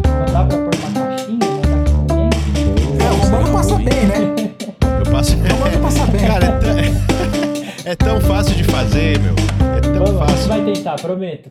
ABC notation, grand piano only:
X:1
M:7/8
L:1/8
Q:1/4=132
K:Am
V:1 name="Grand piano"
C2 D2 C2 G | D2 E2 D2 G | C D2 C D2 z | C D2 C D2 z |
C D2 C D2 z | C D2 C D2 z | C D2 C D2 z |]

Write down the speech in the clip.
Não dá pra pôr numa caixinha e mandar aqui pra gente? Pô, É, o Romano passa bem, né? Eu passo. O Romano passa bem. Cara, é, tão... é tão fácil de fazer, meu. É tão Vamos, a gente fácil. vai tentar, prometo.